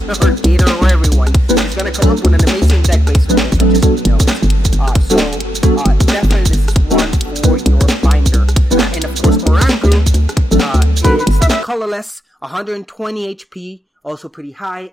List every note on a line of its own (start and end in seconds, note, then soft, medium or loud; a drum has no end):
0.00 0.20 G1 medium
0.14 closed hi-hat soft
0.14 shaker medium
0.22 0.31 G3 medium
0.22 0.31 B3 medium
0.22 0.31 C4 medium
0.22 0.31 E4 medium
0.22 0.31 B4 medium
0.22 kick loud
0.22 closed hi-hat medium
0.22 shaker medium
0.37 shaker soft
0.44 0.57 C2 loud
0.44 closed hi-hat loud
0.59 kick loud
0.59 closed hi-hat medium
0.59 shaker medium
0.67 snare loud
0.67 shaker medium
0.82 1.11 C2 loud
0.82 shaker soft
0.89 closed hi-hat medium
1.04 kick medium
1.04 closed hi-hat medium
1.04 shaker medium
1.12 1.50 C2 medium
1.12 closed hi-hat medium
1.12 shaker medium
1.27 cross-stick medium
1.27 closed hi-hat soft
1.27 shaker soft
1.34 kick loud
1.34 closed hi-hat loud
1.49 1.73 G1 loud
1.49 1.54 G3 medium
1.49 1.54 B3 medium
1.49 1.54 C4 medium
1.49 1.54 E4 medium
1.49 1.54 B4 loud
1.49 shaker medium
1.57 snare loud
1.57 shaker medium
1.72 2.01 C2 medium
1.72 closed hi-hat medium
1.72 shaker soft
1.80 closed hi-hat medium
1.94 closed hi-hat soft
1.94 shaker medium
2.02 2.12 F#3 loud
2.02 2.12 A3 medium
2.02 2.12 C4 medium
2.02 2.12 D4 medium
2.02 2.12 A4 loud
2.02 kick loud
2.02 closed hi-hat medium
2.02 shaker medium
2.17 shaker soft
2.25 2.38 D2 loud
2.25 closed hi-hat loud
2.39 kick loud
2.39 closed hi-hat medium
2.39 shaker medium
2.47 snare loud
2.47 shaker medium
2.62 2.91 D2 loud
2.62 shaker soft
2.70 snare medium
2.70 closed hi-hat medium
2.84 kick medium
2.84 closed hi-hat medium
2.84 shaker medium
2.92 3.31 D2 medium
2.92 closed hi-hat medium
2.92 shaker medium
3.07 cross-stick medium
3.07 closed hi-hat soft
3.07 shaker soft
3.15 kick loud
3.15 closed hi-hat loud
3.30 3.49 A1 loud
3.30 3.35 F#3 medium
3.30 3.35 A3 medium
3.30 3.35 C4 medium
3.30 3.35 D4 medium
3.30 3.35 B4 medium
3.30 shaker medium
3.37 snare loud
3.37 shaker medium
3.52 3.81 A1 medium
3.52 kick medium
3.52 closed hi-hat soft
3.52 shaker soft
3.60 3.75 F#3 medium
3.60 3.75 A3 medium
3.60 3.75 C4 medium
3.60 3.75 D4 medium
3.60 3.75 A4 medium
3.60 closed hi-hat medium
3.75 closed hi-hat soft
3.75 shaker medium
3.83 3.92 G3 medium
3.83 3.92 B3 medium
3.83 3.92 D4 medium
3.83 3.92 F#4 medium
3.83 3.92 A4 medium
3.83 kick loud
3.83 closed hi-hat medium
3.83 shaker medium
3.97 shaker soft
4.05 4.18 G1 loud
4.05 closed hi-hat loud
4.20 kick loud
4.20 closed hi-hat medium
4.20 shaker medium
4.28 snare loud
4.28 shaker medium
4.42 4.71 G1 loud
4.42 shaker soft
4.50 closed hi-hat medium
4.65 kick medium
4.65 closed hi-hat medium
4.65 shaker medium
4.73 5.12 G1 medium
4.73 closed hi-hat medium
4.73 shaker medium
4.88 cross-stick medium
4.88 closed hi-hat soft
4.88 shaker soft
4.95 kick loud
4.95 closed hi-hat loud
5.10 5.34 D1 loud
5.10 5.15 G3 medium
5.10 5.15 B3 medium
5.10 5.15 D4 medium
5.10 5.15 F#4 medium
5.10 5.15 A4 loud
5.10 shaker medium
5.18 snare loud
5.18 shaker medium
5.33 5.62 G1 medium
5.33 closed hi-hat medium
5.33 shaker soft
5.40 closed hi-hat medium
5.55 closed hi-hat soft
5.55 shaker medium
5.63 5.73 G3 medium
5.63 5.73 B3 medium
5.63 5.73 D4 medium
5.63 5.73 F#4 medium
5.63 5.73 A4 loud
5.63 kick loud
5.63 closed hi-hat medium
5.63 shaker medium
5.78 shaker soft
5.85 5.99 G1 loud
5.85 closed hi-hat loud
6.00 kick loud
6.00 closed hi-hat medium
6.00 shaker medium
6.08 snare loud
6.08 shaker medium
6.23 6.52 G1 loud
6.23 shaker soft
6.31 snare medium
6.31 closed hi-hat medium
6.45 kick medium
6.45 closed hi-hat medium
6.45 shaker medium
6.53 6.92 G1 medium
6.53 closed hi-hat medium
6.53 shaker medium
6.68 cross-stick medium
6.68 closed hi-hat soft
6.68 shaker soft
6.76 kick loud
6.76 closed hi-hat loud
6.90 7.15 D1 loud
6.90 6.96 G3 medium
6.90 6.96 B3 medium
6.90 6.96 D4 medium
6.90 6.96 F#4 medium
6.90 6.96 A4 loud
6.90 shaker medium
6.98 snare loud
6.98 shaker medium
7.13 7.42 G1 medium
7.13 kick medium
7.13 closed hi-hat medium
7.13 shaker soft
7.21 closed hi-hat loud
7.36 closed hi-hat soft
7.36 shaker medium
7.44 7.53 G3 medium
7.44 7.53 B3 medium
7.44 7.53 C4 medium
7.44 7.53 E4 medium
7.44 7.53 B4 medium
7.44 kick loud
7.44 closed hi-hat medium
7.44 shaker medium
7.58 shaker soft
7.66 7.79 C2 loud
7.66 closed hi-hat loud
7.81 kick loud
7.81 closed hi-hat medium
7.81 shaker medium
7.89 snare loud
7.89 shaker medium
8.03 8.32 C2 loud
8.03 shaker soft
8.11 closed hi-hat medium
8.26 kick medium
8.26 closed hi-hat medium
8.26 shaker medium
8.34 8.72 C2 medium
8.34 closed hi-hat medium
8.34 shaker medium
8.49 cross-stick medium
8.49 closed hi-hat soft
8.49 shaker soft
8.56 kick loud
8.56 closed hi-hat loud
8.71 8.95 G1 loud
8.71 8.76 G3 medium
8.71 8.76 B3 medium
8.71 8.76 C4 medium
8.71 8.76 E4 medium
8.71 8.76 B4 loud
8.71 shaker medium
8.79 snare loud
8.79 shaker medium
8.93 9.22 C2 medium
8.93 closed hi-hat medium
8.93 shaker soft
9.02 closed hi-hat loud
9.16 closed hi-hat soft
9.16 shaker medium
9.24 9.34 F#3 medium
9.24 9.34 A3 medium
9.24 9.34 C4 medium
9.24 9.34 D4 medium
9.24 9.34 A4 loud
9.24 kick loud
9.24 closed hi-hat medium
9.24 shaker medium
9.39 shaker soft
9.46 9.60 D2 loud
9.46 closed hi-hat loud
9.61 kick loud
9.61 closed hi-hat medium
9.61 shaker medium
9.69 snare loud
9.69 shaker medium
9.84 10.13 D2 loud
9.84 shaker soft
9.92 snare medium
9.92 closed hi-hat loud
10.06 kick medium
10.06 cross-stick soft
10.06 closed hi-hat medium
10.06 shaker medium
10.14 10.27 D2 medium
10.14 closed hi-hat medium
10.14 shaker medium
10.29 cross-stick medium
10.29 closed hi-hat soft
10.29 shaker soft
10.37 kick loud
10.37 closed hi-hat loud
10.51 10.58 A1 medium
10.51 10.57 F#3 medium
10.51 10.57 A3 medium
10.51 10.57 C4 medium
10.51 10.57 D4 medium
10.51 10.57 A4 medium
10.51 shaker medium
10.59 snare loud
10.59 shaker medium
10.74 11.03 D2 medium
10.74 closed hi-hat medium
10.74 shaker soft
10.82 closed hi-hat loud
10.97 closed hi-hat soft
10.97 shaker medium
11.04 11.14 G3 medium
11.04 11.14 B3 medium
11.04 11.14 D4 medium
11.04 11.14 F#4 medium
11.04 11.14 A4 medium
11.04 11.14 B4 medium
11.04 kick loud
11.04 closed hi-hat medium
11.04 shaker medium
11.19 11.24 B4 medium
11.19 shaker soft
11.27 11.40 G1 loud
11.27 closed hi-hat loud
11.41 11.47 E5 medium
11.41 kick loud
11.41 closed hi-hat medium
11.41 shaker medium
11.49 11.59 E5 medium
11.49 snare loud
11.49 shaker medium